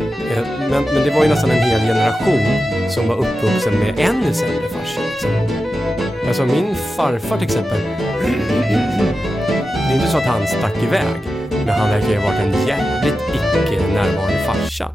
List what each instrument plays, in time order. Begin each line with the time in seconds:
Already playing: violin A4
0.12 violin G4
0.18 upright bass D2, steel-string acoustic guitar D3 A3 C4 F#4 A4
0.36 violin F#4
0.45 steel-string acoustic guitar D3 A3 C4 F#4 A4
0.60 violin D5
0.69 upright bass C2, steel-string acoustic guitar D3 A3 C4 F#4 A4, violin C5
0.86 violin D5
0.95 upright bass B1, steel-string acoustic guitar D3 A3 C4 F#4 A4
1.10 violin E5
1.19 upright bass A1, steel-string acoustic guitar E3 G3 C#4 E4 A4, violin G5
1.36 violin F#5
1.45 steel-string acoustic guitar E3 G3 C#4 E4 A4, violin E5
1.62 violin G5
1.70 upright bass E2, steel-string acoustic guitar E3 G3 C#4 E4 A4
1.87 violin F#5
1.95 steel-string acoustic guitar E3 G3 C#4 E4 A4
2.20 upright bass C#2, steel-string acoustic guitar C#3 E3 G#3 B3 C#4 E4 G#4, violin E5
2.45 steel-string acoustic guitar C#3 E3 G#3 B3 C#4 E4 G#4
2.71 upright bass F#2, steel-string acoustic guitar C#3 E3 F#3 A#3 C#4 E4 F#4 A#4
2.96 steel-string acoustic guitar C#3 E3 F#3 A#3 C#4 E4 F#4 A#4
3.21 upright bass B1, steel-string acoustic guitar B2 F#3 A3 D4 F#4 B4, violin D5
3.37 violin C#5
3.46 steel-string acoustic guitar B2 F#3 A3 D4 F#4 B4
3.62 violin B4
3.70 upright bass F#1, steel-string acoustic guitar B2 F#3 A3 D4 F#4 B4
3.96 steel-string acoustic guitar B2 F#3 A3 D4 F#4 B4, violin A4
4.10 violin G4
4.21 upright bass E2, steel-string acoustic guitar E3 B3 D4 G#4 B4, violin G#4
4.36 violin B4
4.46 steel-string acoustic guitar E3 B3 D4 G#4 B4
4.61 violin B4
4.71 upright bass B1, steel-string acoustic guitar E3 B3 D4 G#4 B4, violin G#4
4.97 steel-string acoustic guitar E3 B3 D4 G#4 B4, violin C#5
5.22 upright bass A1, steel-string acoustic guitar E3 G3 C#4 E4 A4, violin B4
5.38 violin A4
5.47 upright bass F#1, steel-string acoustic guitar E3 G3 C#4 E4 A4, violin A4
5.64 violin B4
5.72 upright bass G1, steel-string acoustic guitar E3 G3 C#4 E4 A4
5.97 upright bass A1, steel-string acoustic guitar E3 G3 C#4 E4 A4, violin C#5
6.13 violin B4
6.23 upright bass B1, steel-string acoustic guitar B2 F#3 A3 D4 F#4 B4
6.49 steel-string acoustic guitar B2 F#3 A3 D4 F#4 B4, violin A4
6.63 violin G#4
6.73 upright bass E2, steel-string acoustic guitar E3 B3 D4 G#4 B4
6.98 steel-string acoustic guitar E3 B3 D4 G#4 B4
7.23 upright bass A2, steel-string acoustic guitar E3 G3 C#4 E4 A4
7.48 upright bass G2, steel-string acoustic guitar E3 G3 C#4 E4 A4
7.63 violin D5
7.73 upright bass E2, steel-string acoustic guitar E3 G3 C#4 E4 A4, violin C#5
7.86 violin E4
7.98 upright bass C#2, steel-string acoustic guitar E3 G3 C#4 E4 A4, violin G4
8.13 violin B4
8.23 upright bass D2, steel-string acoustic guitar D3 A3 C4 F#4 A4, violin C5
8.39 violin C#5
8.47 upright bass A1, steel-string acoustic guitar D3 A3 C4 F#4 A4, violin D5
8.62 violin E5
8.73 upright bass F#1, steel-string acoustic guitar D3 A3 C4 F#4 A4, violin F#5
8.98 upright bass G1, steel-string acoustic guitar D3 A3 C4 F#4 A4, violin D5
9.13 violin C5
9.23 upright bass A1, steel-string acoustic guitar E3 G3 C#4 E4 A4, violin C#5
9.39 violin D5
9.48 upright bass B1, steel-string acoustic guitar E3 G3 C#4 E4 A4, violin E5
9.63 violin F#5
9.73 upright bass C#2, steel-string acoustic guitar E3 G3 C#4 E4 A4, violin G5
9.99 upright bass D2, steel-string acoustic guitar E3 G3 C#4 E4 A4
10.16 violin E5
10.24 upright bass E2, steel-string acoustic guitar E3 G3 B3 D4 E4 G4 B4, violin D5
10.41 violin E5
10.50 upright bass G2, steel-string acoustic guitar E3 G3 B3 D4 E4 G4 B4, violin D5
10.59 violin C#5
10.66 violin A4
10.74 upright bass A2, steel-string acoustic guitar E3 G3 C#4 E4 A4, violin G4
10.99 upright bass E2, steel-string acoustic guitar E3 G3 C#4 E4 A4
11.25 upright bass D2, steel-string acoustic guitar D3 A3 C4 F#4 A4
11.51 upright bass C#2, steel-string acoustic guitar D3 A3 C4 F#4 A4
11.66 violin F5
11.76 upright bass C2, steel-string acoustic guitar D3 A3 C4 F#4 A4, violin F#5
11.92 violin A4
12.01 upright bass B1, steel-string acoustic guitar D3 A3 C4 F#4 A4, violin C5
12.16 violin E5
12.26 upright bass A1, steel-string acoustic guitar D3 A3 C4 F#4 A4, violin F#5
12.41 violin A4
12.52 upright bass D2, steel-string acoustic guitar D3 A3 C4 F#4 A4, violin C5
12.66 violin E5
12.77 upright bass C2, steel-string acoustic guitar D3 A3 C4 F#4 A4, violin F#5
13.02 upright bass B1, steel-string acoustic guitar D3 A3 C4 F#4 A4, violin D5
13.18 violin C5
13.27 upright bass A1, steel-string acoustic guitar E3 G3 C#4 E4 A4, violin C#5
13.42 violin D5
13.52 upright bass C#2, steel-string acoustic guitar E3 G3 C#4 E4 A4, violin B4
13.68 violin A#4
13.77 upright bass E2, steel-string acoustic guitar E3 G3 C#4 E4 A4, violin A4
13.91 violin B4
14.02 upright bass D2, steel-string acoustic guitar E3 G3 C#4 E4 A4, violin C#5
14.17 violin D5
14.27 upright bass C#2, steel-string acoustic guitar C#3 E3 G#3 B3 C#4 E4 G#4, violin E5
14.44 violin D5
14.53 upright bass E2, steel-string acoustic guitar C#3 E3 G#3 B3 C#4 E4 G#4, violin C#5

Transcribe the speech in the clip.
eh, men, men det var ju nästan en hel generation som var uppvuxen med ännu sämre farsor. Liksom. Alltså min farfar till exempel, det är inte så att han stack iväg. Men han verkar ju ha varit en jävligt icke närvarande farsa.